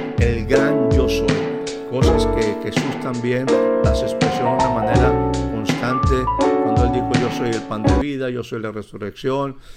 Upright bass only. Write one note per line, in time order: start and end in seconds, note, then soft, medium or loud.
0.18 0.50 E1 loud
0.92 1.23 E1 medium
2.02 2.33 F#1 loud
4.59 4.90 A1 medium
4.94 5.45 B1 loud
6.04 6.35 A1 medium
6.77 7.08 A1 medium
7.87 8.02 B1 loud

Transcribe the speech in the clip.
el gran yo soy. Cosas que Jesús también las expresó de una manera constante cuando él dijo yo soy el pan de vida, yo soy la resurrección,